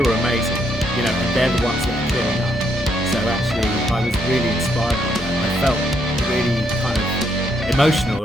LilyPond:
<<
  \new Staff \with { instrumentName = "Lead electric guitar" } { \time 4/4 \key b \minor \tempo 4 = 117 d''4. cis''8 d''8. e''16 fis''8. r16 | d''4. cis''8 d''8. e''16 fis''8. r16 | d''4. cis''8 d''8. e''16 d''8. r16 | d''4. cis''8 d''8. e''16 fis''8. r16 | }
  \new Staff \with { instrumentName = "Distorted electric guitar" } { \clef bass \time 4/4 \key b \minor e,4 b,,8 b,,8 eis,8 fis,8 d,4 | b,,8 b,,8 b,,8 fis,4 b,,8 d,8 b,,8 | e,4 b,,8 b,,8 eis,8 fis,8 d,4 | b,,8 b,,8 b,,8 fis,4 b,,8 d,8 b,,8 | }
  \new Staff \with { instrumentName = "Distorted electric guitar" } { \clef bass \time 4/4 \key b \minor e,4 b,,8 b,,8 eis,8 fis,8 d,4 | b,,8 b,,8 b,,8 fis,4 b,,8 d,8 b,,8 | e,4 b,,8 b,,8 eis,8 fis,8 d,4 | b,,8 b,,8 b,,8 fis,4 b,,8 d,8 b,,8 | }
  \new Staff \with { instrumentName = "Picked electric bass" } { \clef bass \time 4/4 \key b \minor e,,4 b,,,8 b,,,8 eis,,8 fis,,8 d,,4 | b,,,8 b,,,8 b,,,8 fis,,4 b,,,8 d,,8 b,,,8 | e,,4 b,,,8 b,,,8 eis,,8 fis,,8 d,,4 | b,,,8 b,,,8 b,,,8 fis,,4 b,,,8 d,,8 b,,,8 | }
  \new DrumStaff \with { instrumentName = "Drums" } \drummode { \time 4/4 <cymc bd>4 cymc8 bd8 <cymc sn>4 <cymc bd>8 bd8 | <cymc bd>4 cymc8 bd8 <cymc sn>4 <cymc bd>8 bd8 | <cymc bd>4 cymc8 bd8 <cymc sn>4 <cymc bd>8 bd8 | <cymc bd>4 cymc8 bd8 <cymc sn>4 <cymc bd>8 bd8 | }
>>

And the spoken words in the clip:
were amazing. You know, and they're the ones that are clearing up. So actually, Yeah, yeah. I was really inspired by that. I felt really kind of emotional